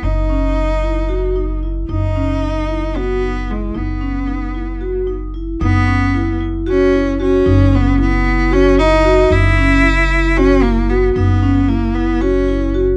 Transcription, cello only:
0.04 1.63 D#4 medium
1.90 2.98 D#4 medium
2.96 3.52 B3 medium
3.51 3.79 G#3 medium
3.77 5.09 B3 medium
5.61 6.36 B3 medium
6.69 7.17 C#4 medium
7.21 7.76 C#4 medium
7.75 8.00 B3 medium
8.01 8.54 B3 loud
8.53 8.78 C#4 loud
8.79 9.33 D#4 loud
9.31 10.39 E4 loud
10.37 10.64 C#4 loud
10.63 10.91 A#3 medium
10.89 11.14 B3 medium
11.15 11.70 B3 medium
11.68 11.96 A#3 medium
11.94 12.22 B3 medium
12.21 12.81 C#4 medium

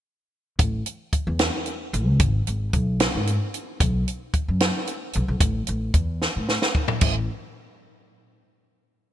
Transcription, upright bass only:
0.59 0.80 A1 medium
1.27 1.48 E2 medium
1.93 2.07 A1 medium
2.07 2.18 C#2 medium
2.20 2.41 G#1 medium
2.48 2.69 G#1 medium
2.73 3.05 B1 medium
3.15 3.36 G#2 medium
3.81 4.02 B1 medium
4.48 4.69 F#2 medium
5.16 5.26 B1 medium
5.28 5.39 B1 medium
5.40 5.62 A1 medium
5.69 5.89 A1 medium
5.94 6.26 E2 medium
6.36 6.57 A2 medium
7.02 7.27 A1 medium

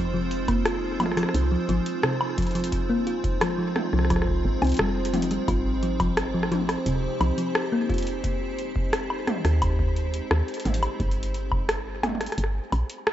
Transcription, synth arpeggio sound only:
0.14 0.27 F3 medium
0.48 0.56 A#3 loud
0.65 0.79 F4 medium
1.00 1.13 F3 medium
1.17 1.30 F3 loud
1.52 1.65 F3 loud
1.69 1.85 F3 loud
2.03 2.16 C3 loud
2.38 2.51 F3 medium
2.55 2.68 F3 medium
2.90 2.97 A#3 loud
3.07 3.20 F4 medium
3.41 3.54 F3 medium
3.58 3.72 F3 loud
3.93 4.06 F3 loud
4.10 4.27 F3 loud
4.62 4.78 C4 loud
4.79 4.92 G3 loud
5.14 5.30 F3 medium
5.31 5.44 G3 medium
5.48 5.61 F4 medium
5.83 5.96 F3 medium
6.00 6.13 F3 loud
6.34 6.48 F3 loud
6.51 6.68 F3 loud
6.86 6.99 C3 loud
7.20 7.34 F3 medium
7.38 7.51 F3 medium
7.72 7.80 A#3 loud
7.89 8.03 F4 medium

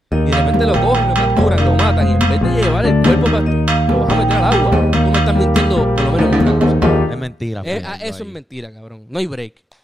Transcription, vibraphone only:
0.12 0.31 D#5 medium
0.32 0.76 F5 medium
0.75 1.15 G5 medium
1.16 1.36 G5 medium
1.38 1.57 D5 medium
1.60 2.39 F5 medium
3.46 3.56 D#5 medium
3.67 4.11 F5 medium
4.11 4.49 G5 medium
4.52 4.71 G5 medium
4.74 4.95 D#5 medium
4.94 6.58 F5 medium
6.82 7.02 D#5 medium

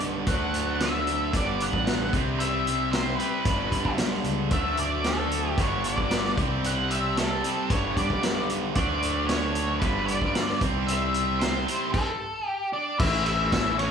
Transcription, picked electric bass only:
0.00 0.23 B1 medium
0.27 1.29 D2 medium
1.34 1.71 G1 medium
1.73 2.11 A1 medium
2.13 3.15 C2 medium
3.45 3.70 G1 medium
3.72 3.84 G2 medium
3.85 3.98 B1 medium
3.98 4.23 B1 medium
4.25 4.49 C#2 medium
4.51 5.54 D2 medium
5.58 5.95 G1 medium
5.98 6.35 G1 medium
6.37 7.40 C2 medium
7.70 7.95 G1 medium
7.97 8.10 G2 medium
8.10 8.73 B1 medium
8.76 9.78 D2 medium
9.82 10.19 G1 medium
10.21 10.59 G2 medium
10.61 11.63 C2 medium
12.99 13.49 A1 loud
13.52 13.91 A1 medium

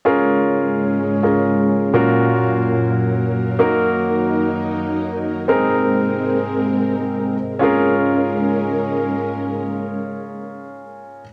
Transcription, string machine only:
0.05 1.92 G#3 medium
0.05 1.92 C#4 medium
0.05 5.45 A#4 medium
1.94 3.58 A#2 medium
1.94 5.45 F#3 medium
1.94 3.58 F5 medium
3.60 5.47 D#4 medium
5.49 7.59 G#3 medium
5.49 7.59 C4 medium
5.49 7.59 A#4 medium
7.61 11.22 G#3 medium
7.61 11.22 C#4 medium
7.61 11.22 A#4 medium

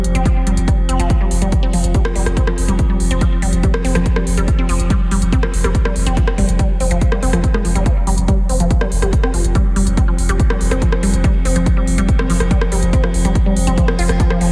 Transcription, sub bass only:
0.04 0.15 F1 medium
0.15 0.25 F1 medium
0.47 0.57 F1 loud
0.57 0.68 F1 medium
0.89 0.99 F1 loud
1.00 1.10 F1 medium
1.31 1.41 F1 loud
1.42 1.52 F1 medium
1.73 1.83 F1 loud
1.84 1.94 F1 medium
2.16 2.26 F1 loud
2.26 2.37 F1 medium
2.58 2.68 F1 loud
2.69 2.79 F1 medium
3.00 3.10 F1 loud
3.11 3.21 F1 medium
3.42 3.52 F1 medium
3.53 3.63 F1 medium
3.84 3.95 F1 loud
3.95 4.06 F1 medium
4.27 4.37 F1 loud
4.37 4.48 F1 medium
4.69 4.79 F1 loud
4.80 4.90 F1 medium
5.11 5.21 F1 loud
5.22 5.32 F1 medium
5.54 5.64 F1 medium
5.64 5.75 F1 medium
5.96 6.06 F1 loud
6.07 6.17 F1 medium
6.38 6.48 F1 loud
6.49 6.59 F1 medium
6.80 6.90 F1 loud
6.91 7.01 F1 medium
7.23 7.33 F1 loud
7.33 7.44 F1 medium
7.65 7.75 F1 loud
7.75 7.86 F1 medium
8.07 8.17 F1 loud
8.18 8.28 F1 medium
8.49 8.59 F1 medium
8.60 8.70 F1 medium
8.92 9.02 F1 loud
9.02 9.13 F1 medium
9.34 9.44 F1 loud
9.45 9.55 F1 medium
9.76 9.86 F1 loud
9.87 9.97 F1 medium
10.18 10.28 F1 medium
10.29 10.39 F1 medium
10.61 10.71 F1 loud
10.71 10.82 F1 medium
11.03 11.13 F1 loud
11.14 11.24 F1 medium
11.45 11.55 F1 loud
11.56 11.66 F1 medium
11.87 11.97 F1 medium
11.98 12.08 F1 medium
12.30 12.40 F1 loud
12.40 12.51 F1 medium
12.72 12.82 F1 loud
12.83 12.93 F1 medium
13.14 13.24 F1 loud
13.25 13.35 F1 medium
13.56 13.66 F1 medium
13.67 13.77 F1 medium
13.99 14.09 F1 loud
14.09 14.20 F1 medium
14.41 14.51 F1 loud

